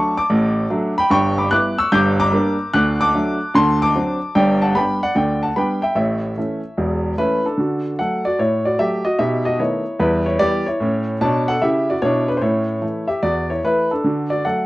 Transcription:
Already playing: F#3 A3 D4 A5 C#6
0.17 A5 D6
0.30 A1 A2
0.70 F#3 A3 D4
0.98 G5 B5
1.10 G1 G2 G5 C#6
1.38 B5 D6
1.51 G3 B3 E4 D6 F#6
1.78 C#6 E6
1.92 G1 G2 D6 G6
2.20 A#5 D6
2.32 G3 A#3 D4
2.73 D2 D3 D6 F#6
3.01 A5 D6
3.14 F#3 A3 D4
3.54 D2 D3 A5 C6
3.82 A5 D6
3.96 F#3 C4 D4
4.35 G1 G2 D5 G5
4.62 F#5 A5
4.75 G3 B3 D4 G5 B5
5.03 D5 F#5
5.15 D2 D3 D5 G5
5.43 F#5 A5
5.56 G3 B3 D4 G5 B5
5.82 E5 G5
5.95 A1 A2 C#5 E5
6.37 E3 A3 C#4
6.78 E1 E2
7.17 E3 A3 C#4 E4 B4
7.46 D4 A4
7.58 D3 F#4
7.99 F#3 A3 A4 F#5
8.25 F#4 D5
8.39 A2 E4 C#5
8.66 F#4 D5
8.79 F#3 A3 G4 E5
9.05 F#4 D#5
9.19 B2 D#4 G4 E5
9.45 F#4 D#5
9.59 D#3 A3 B3 E4 C#5
10.00 E2 G3 E4 B4
10.26 E4 C#5
10.39 E3 G3 B3 G4 D5
10.66 E4 C#5
10.80 A2 C#4
11.21 B2 D4 C#5 A5
11.48 A4 F#5
11.62 C#3 E4 G4 E5
11.90 F#4 D5
12.02 B2 D4 E4 C#5
12.28 D4 B4
12.37 C5
12.41 A2 C#4 E4 C#5
12.81 E3 A3
13.07 G4 E5
13.23 E2 F#4 D5
13.50 E4 C#5
13.64 E3 A3 E4 B4
13.91 D4 A4
14.04 D3 F#4
14.30 F#4 D5
14.45 F#3 A3 A4 F#5

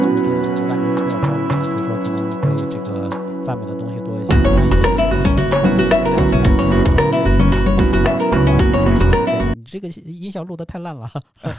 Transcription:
Already playing: F#3 C#4 B4
0.00 B3 C#4 E4, shaker
0.04 F#4
0.17 shaker
0.44 shaker
0.57 shaker
0.70 shaker
0.97 darbuka ka, shaker
1.10 shaker
1.23 darbuka tek, darbuka dum, shaker
1.50 darbuka ka, darbuka tek, darbuka dum, shaker
1.64 shaker
1.78 shaker
2.05 shaker
2.17 shaker
2.31 shaker
2.43 darbuka tek, darbuka dum
2.58 shaker
2.71 shaker
2.85 shaker
3.11 darbuka ka, shaker
4.29 F#1 F#3 B3 C#4 E4 F#4, kick, open hi-hat, impact, shaker
4.44 F#1 C#5, open hi-hat, darbuka ka, shaker
4.57 F#4, darbuka tek
4.71 E1 F#4, open hi-hat, darbuka ka, shaker
4.84 A#4, cross-stick, open hi-hat, shaker
4.98 E4, open hi-hat, shaker
5.11 F#1 F#4, darbuka ka
5.25 C#4, kick, open hi-hat, low conga, shaker
5.37 F#4, open hi-hat, darbuka dum, shaker
5.51 C#5, open hi-hat, darbuka ka, darbuka tek, shaker
5.63 F#3 B3 C#4 E4 F#4, low conga
5.79 F#4, open hi-hat, shaker
5.91 E5, cross-stick, open hi-hat, shaker
6.05 A#4, open hi-hat, shaker
6.17 F#3 B3 C#4 E4 F#4, kick, darbuka dum
6.32 B1 C#4, shaker
6.43 F#1 F#3 B3 C#4 F#4, kick, open hi-hat, shaker
6.47 E4
6.59 F#1 C#5, open hi-hat, darbuka ka, shaker
6.71 F#4, darbuka tek
6.85 E1 F#4, kick, open hi-hat, darbuka ka, shaker
6.98 A#4, cross-stick, open hi-hat, darbuka dum, shaker
7.12 E4, open hi-hat, shaker
7.25 F#1 F#4
7.39 C#4, open hi-hat, darbuka dum, low conga, shaker
7.52 F#4, open hi-hat, darbuka tek, shaker
7.66 C#5, open hi-hat, low conga, shaker
7.78 F#3 B3 C#4 E4 F#4, kick, low conga
7.93 F#1 F#4, open hi-hat, darbuka ka, shaker
8.06 E5, cross-stick, open hi-hat, darbuka tek, shaker
8.20 A#4, open hi-hat, shaker
8.31 C#2 F#3 B3 C#4 E4 F#4, darbuka ka, darbuka tek
8.47 C#4, shaker
8.58 F#1 F#3 B3 C#4 E4 F#4, kick, open hi-hat, shaker
8.73 F#1 C#5, open hi-hat, darbuka ka, shaker
8.86 F#4, darbuka tek
9.00 E1 F#4, open hi-hat, darbuka ka, shaker
9.13 A#4, cross-stick, open hi-hat, shaker
9.27 E4, open hi-hat, shaker
9.40 F#1 F#4, darbuka ka

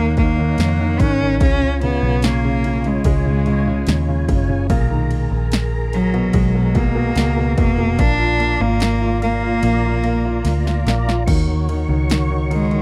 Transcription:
Already playing: D#2 D#3 A#3 D#4 C#5 F#5
0.17 D#3 A#3, kick, ride
0.39 D#3
0.58 F2 D#3, snare, ride
0.80 D#3
1.00 G#1 D#3 C#4, kick, ride
1.21 D#3
1.41 C#2 C#3 C#4 F4 C#5 G#5, kick, ride
1.62 C#3
1.81 C#3 B3, ride
2.03 B1 C#3
2.22 C#3 A#3, snare, ride
2.45 C#3
2.64 C#3, ride
2.84 C#3 G#3, ride
3.04 C#2 G#3, kick, ride
3.26 C#3
3.46 C#3, ride
3.67 C#3
3.87 D#2 C#3, snare, ride
4.08 C#3
4.28 F#1 C#3, kick, ride
4.49 C#3
4.70 B1 A#2 G#4 A#4 A#5, kick, ride
4.90 D#3
5.11 ride
5.31 A#1
5.52 snare, ride
5.93 F#3, ride
6.14 B2, ride
6.33 B1 G#3, kick, ride
6.54 B2
6.74 B2 A#3, kick, ride
6.95 B2
7.16 C#2 B2, snare, ride
7.37 B2
7.58 F1 B2 A#3, kick, ride
7.78 B2
7.99 A#1 A#3 D4 F4 D5, kick, ride
8.19 F4
8.39 A#3, ride
8.60 G#1 A#3 F4
8.80 A#3, snare, ride
9.01 F4
9.22 A#3, ride
9.43 F4
9.63 A#1 A#3, ride
9.84 F4
10.04 A#3, ride
10.25 F4
10.45 D2 A#3, snare, ride
10.66 F4, snare
10.86 A#1 A#3, snare, ride
11.07 F4, snare
11.27 D#2 D#3 F#4 C#5 C#6, kick, crash
11.48 D#3
11.69 D#3, ride
11.89 C#2 D#3
12.10 D#3, snare, ride
12.30 D#3
12.50 D#3 G#3, ride
12.71 D#3, ride

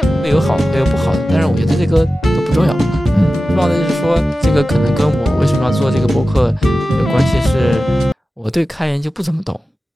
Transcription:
0.02 F#1 D#3 F3 G#3 A#3 C4 C#4 F#4 G#4 A#4, kick, hi-hat pedal, ride
0.18 muted clean electric guitar stroke
0.30 F#1 D#3 G#3 C#4 F#4 G#4, muted clean electric guitar stroke, hi-hat pedal, ride, high conga, low conga
0.45 A#3 C#4 G#4, ride
0.58 F#1, snare, hi-hat pedal, ride
0.74 snare, high conga
0.86 D#2 F3 A#3 C#4 G#4, kick, hi-hat pedal, ride, high conga, low conga
1.00 F1 D#3 G#3 C#4 F#4 A#4, muted clean electric guitar stroke, ride
1.13 F3 A#3 C#4 G#4, hi-hat pedal, ride, high conga, low conga
1.28 F#2 D#3 G#3 C#4 F#4 A#4, snare, high conga
1.41 muted clean electric guitar stroke, hi-hat pedal, ride
1.56 F#1 A#3 C#4 G#4, ride
1.68 F3 A#3 C#4 G#4 F5, snare, hi-hat pedal, ride
1.83 muted clean electric guitar stroke
1.96 F#5, muted clean electric guitar stroke, kick, hi-hat pedal, ride, low conga
2.23 A#1 D3 F3 G3 C4 D4 F4 A4, kick, hi-hat pedal, ride
2.38 muted clean electric guitar stroke
2.50 D2 D3 G3 C4 F4 C5, muted clean electric guitar stroke, hi-hat pedal, ride, high conga, low conga
2.59 G4
2.66 C4 D4 F4 A4
2.78 A#1, muted clean electric guitar stroke, snare, hi-hat pedal, ride
2.94 kick, high conga
3.06 A1 F3 C4 D4 A4, kick, hi-hat pedal, ride, high conga, low conga
3.20 A#1 D3 G3 C4 F4 A4
3.33 F3 C4 D4 A4, muted fretless electric bass stroke, hi-hat pedal, ride, high conga
3.48 F2 D3 G3 C4 F4 A4
3.61 muted clean electric guitar stroke, hi-hat pedal, ride
3.76 C4 D4 A4
3.88 F3 C4 D4 A4, snare, hi-hat pedal, ride
4.04 muted fretless electric bass stroke, muted clean electric guitar stroke
4.16 D2, muted clean electric guitar stroke, kick, hi-hat pedal, ride, low conga
4.32 ride
4.42 G#1 D3 D#3 G3 A#3 C4 F4 G4 A#4, kick, hi-hat pedal, ride
4.70 G#1 D3 G3 C4 D4 F4 A#4, muted clean electric guitar stroke, hi-hat pedal, ride, high conga, low conga
4.85 A#3 C4 G4, ride
4.98 G#1 C4, snare, hi-hat pedal, ride
5.14 high conga
5.26 F2 D#3 A#3 C4 D#4 G4, kick, hi-hat pedal, ride, high conga, low conga
5.40 G1 D3 G3 C4 F4 A#4, muted clean electric guitar stroke, ride
5.53 D#3 A#3 C4 G4, hi-hat pedal, ride, high conga
5.68 G#2 D#3 G3 C4 F4 A#4
5.80 muted clean electric guitar stroke, hi-hat pedal, ride
5.95 G#1 A#3 C4 G4, snare, ride
6.07 D#3 A#3 C4 G4, snare, hi-hat pedal, ride
6.23 muted clean electric guitar stroke
6.35 muted clean electric guitar stroke, kick, hi-hat pedal, ride, low conga
6.62 F1 D3 E3 G3 A3 C4 F4 G4 A4, kick, hi-hat pedal, ride
6.77 muted clean electric guitar stroke, snare
6.89 A1 D3 F3 G3 C4 C5, muted clean electric guitar stroke, hi-hat pedal, ride, low conga
7.05 A3 C4 E4 G4
7.17 F1, snare, hi-hat pedal, ride
7.33 kick, snare, high conga
7.44 E1 E3 A3 C4 G4, kick, hi-hat pedal, ride, high conga, low conga
7.59 F1 D3 G3 C4 F4 A4, muted clean electric guitar stroke
7.71 E3 A3 C4 G4, hi-hat pedal, ride, high conga
7.86 C2 D3 G3 C4 F4 C5, muted clean electric guitar stroke
7.99 muted clean electric guitar stroke, hi-hat pedal, ride

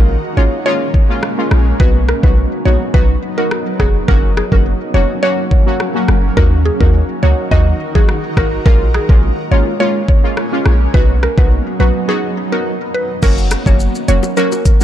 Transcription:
Already playing: A#1 G#3 A#3 C#4 F4
0.37 G#1 G#3 A#3 C#4 F4 C#5
0.65 G#3 A#3 C#4 F4 C#5
0.94 kick
1.09 G#3 A#3 C#4 F4
1.23 cross-stick
1.38 G#3 A#3 C#4 F4
1.51 A#1, cross-stick
1.79 B1 F#3 B3 D#4 F#4 B4, kick
2.08 A#4, cross-stick
2.23 B1 F#3 B3 D#4 F#4 B4, kick
2.65 A#1 F#3 B3 D#4 F#4 C#5
2.94 B1 F#3 B3 D#4 F#4 B4, kick
3.37 F#3 B3 D#4 F#4 A#4
3.51 cross-stick
3.79 F1 F#3 B3 D#4 F#4 G#4, kick, cross-stick
4.08 F#1 F#3 A#3 C#4 F#4 A#4, kick
4.37 G#4, cross-stick
4.52 F#1 F#3 A#3 C#4 F#4 A#4, kick
4.94 F1 F#3 A#3 C#4 F#4 C#5
5.22 F#3 A#3 C#4 F#4 C#5
5.51 kick
5.66 F#3 A#3 C#4 F#4
5.80 cross-stick
5.94 F#3 A#3 C#4 F#4
6.08 F#1, cross-stick
6.36 D#2 D#3 F#3 A#3 D#4 F#4 A#4, kick
6.65 G#4
6.80 D#2 F#3 A#3 D#4 F#4 A#4, kick
7.22 C#2 F#3 A#3 D#4 F#4 C#5
7.51 D#2 F#3 A#3 D#4 F#4 D#5, kick
7.95 F#3 A#3 D#4 F#4 G#4, kick
8.09 cross-stick
8.37 G#1 F#3 A#3 D#4 F#4 A#4, kick, cross-stick
8.65 A#1 G#3 A#3 C#4 F4 A#4, kick
8.94 G#4, cross-stick
9.09 A#1 G#3 A#3 C#4 F4 A#4, kick
9.51 G#1 G#3 A#3 C#4 F4 C#5
9.80 G#3 A#3 C#4 F4 C#5
10.09 kick
10.23 G#3 A#3 C#4 F4
10.37 cross-stick
10.52 G#3 A#3 C#4 F4
10.66 A#1, cross-stick
10.94 B1 F#3 B3 D#4 F#4 B4, kick
11.23 A#4, cross-stick
11.38 B1 F#3 B3 D#4 F#4 B4, kick
11.79 A#1 F#3 B3 D#4 F#4 B4
12.08 F#3 B3 D#4 F#4 G#4
12.52 F#3 B3 D#4 F#4 A#4
12.94 B4
13.22 F#1 F#3 A#3 C#4 F#4 A#4, kick, crash, shaker
13.38 shaker
13.51 cross-stick, closed hi-hat, shaker
13.66 F#1 F#3 A#3 C#4 F#4 C#5, kick, shaker
13.80 shaker
13.95 shaker
14.08 F1 F#3 A#3 C#4 F#4 C#5, closed hi-hat, shaker
14.23 high bongo, shaker
14.37 F#3 A#3 C#4 F#4 A#4, high bongo, shaker
14.52 high bongo, shaker
14.65 kick, closed hi-hat, shaker
14.80 F#3 A#3 C#4 F#4, shaker

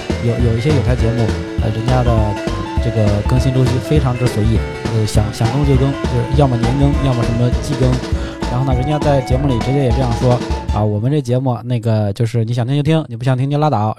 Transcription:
0.00 A3 C4 F#4
0.09 E2 D3 A3 C4 F#4 C5, snare, ride
0.28 A3 C4 F#4 E5, muted upright bass stroke, ride
0.39 F#2 D3 A3 C4 F#4 D5, kick, ride
0.58 A3 C4 F#4 C5, muted upright bass stroke, ride
0.69 G2 D3 A3 C4 F#4 A4, snare, ride
0.87 A3 C4 F#4 D5, muted upright bass stroke, kick, snare, ride
0.98 A2 E3 G3 C#4 E4 A4, kick, snare, ride
1.17 G3 C#4 E4 A4, muted upright bass stroke, snare, ride
1.28 E2 E3 G3 C#4 E4, snare, ride
1.47 G3 C#4 E4, muted upright bass stroke, ride
1.58 C#2 A2 E3 G3 C#4 E4, kick, ride
1.77 G3 C#4 E4, muted upright bass stroke, ride
1.88 B1 E3 G3 C#4 E4, snare, ride
2.06 G3 C#4 E4 C6, kick, snare, ride
2.17 A1 A2 E3 G3 C#4 E4 A5, kick, ride
2.36 G3 C#4 E4 E5, muted upright bass stroke, snare, ride
2.46 G1 E3 G3 C#4 E4 C6, snare, ride
2.66 G3 C#4 E4 A5, muted upright bass stroke, ride
2.76 A1 A2 E3 G3 C#4 E4 E5, kick, ride
2.94 G3 C#4 E4 E5, muted upright bass stroke, ride
3.05 C#2 E3 G3 C#4 E4 C5, snare, ride
3.24 G3 C#4 E4 A5, kick, ride
3.36 E2 B2 E3 G#3 D4 E4 E5, kick, ride
3.54 E3 G#3 D4 E4 D5, muted upright bass stroke, ride
3.65 F#2 E3 G#3 D4 E4 C5, snare, ride
3.84 E3 G#3 D4 E4 E5, muted upright bass stroke, ride
3.95 E2 G#2 B2 E3 G#3 D4 E4 D5, kick, ride
4.14 E3 G#3 D4 E4 C5, muted upright bass stroke, ride
4.25 C#3 E3 G#3 D4 E4 G4, snare, ride
4.44 E3 G#3 D4 E4 D5, kick, snare, ride
4.54 D3 A3 C4 F#4 A4, kick, ride
4.74 A3 C4 F#4 A4, muted upright bass stroke, ride
4.85 B2 D3 A3 C4 F#4, snare, ride
5.04 A3 C4 F#4, muted upright bass stroke, ride
5.15 C3 D3 A3 C4 F#4, kick, snare, ride
5.33 A3 C4 F#4, muted upright bass stroke, ride
5.44 B2 D3 A3 C4 F#4 C5 A5, snare, ride
5.63 A3 C4 F#4 C5 A5, muted upright bass stroke, kick, snare, ride
5.73 A2 E3 G3 C#4 E4 E5 C6, kick, ride
5.93 G3 C#4 E4 E5 C6, muted upright bass stroke, ride
6.03 D2 E3 G3 C#4 E4 A5, snare, ride
6.22 G3 C#4 E4, muted upright bass stroke, ride
6.33 E2 A2 E3 G3 C#4 E4, kick, ride
6.52 G3 C#4 E4, muted upright bass stroke, ride
6.62 A1 E3 G3 C#4 E4 C#5 A5, snare, ride
6.82 G3 C#4 E4 C#5 A5, muted upright bass stroke, kick, ride
6.92 E1 E2 B2 E3 G#3 D4 E4 E5 C6, kick, snare, ride
7.11 E3 G#3 D4 E4 E5 C6, muted upright bass stroke, snare, ride
7.22 F#1 E3 G#3 D4 E4 E5, snare, ride
7.40 E3 G#3 D4 E4, muted upright bass stroke, ride
7.51 G#1 E2 B2 E3 G#3 D4 E4, kick, snare
7.70 E3 G#3 D4 E4, muted upright bass stroke, snare
7.81 B1 E3 G#3 D4 E4, snare
7.92 snare
8.00 E3 G#3 D4 E4, muted upright bass stroke, snare
8.11 A1 A2 E3 G3 C#4 E4, kick, snare, closed hi-hat
8.30 G3 C#4 E4, muted upright bass stroke, closed hi-hat
8.40 A1 A2 E3 G3 C#4 E4 A5, snare, closed hi-hat
8.60 G3 C#4 E4, muted upright bass stroke, closed hi-hat
8.71 G1 E3 G3 C#4 E4 F#5, kick, closed hi-hat
8.90 G3 C#4 E4 B5, muted upright bass stroke, closed hi-hat
9.01 F#1 A2 E3 G3 C#4 E4 A5, snare, closed hi-hat
9.20 G3 C#4 E4 F#5, closed hi-hat
9.31 E1 E2 B2 E3 G#3 D4 E4 E5, kick, closed hi-hat
9.49 E3 G#3 D4 E4 B5, closed hi-hat
9.60 E2 B2 E3 G#3 D4 E4 F#5, snare, closed hi-hat
9.79 E3 G#3 D4 E4 E5, muted upright bass stroke, closed hi-hat
9.90 B1 E3 G#3 D4 E4 G#5, kick, snare
10.01 snare
10.10 E3 G#3 D4 E4, snare
10.20 E2 B2 E3 G#3 D4 E4, snare
10.31 snare
10.39 E3 G#3 D4 E4, muted upright bass stroke, snare
10.50 A1 A2 E3 G3 C#4 F#4 A5, kick, snare
10.68 A1 A2 E3 G3 C#4 F#4 A5, kick, crash

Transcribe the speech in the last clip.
有有一些有台节目，呃，人家的这个更新周期非常之随意，呃，想想更就更，就是要么年更，要么什么季更。然后呢，人家在节目里直接也这样说啊，我们这节目那个就是你想听就听，你不想听就拉倒。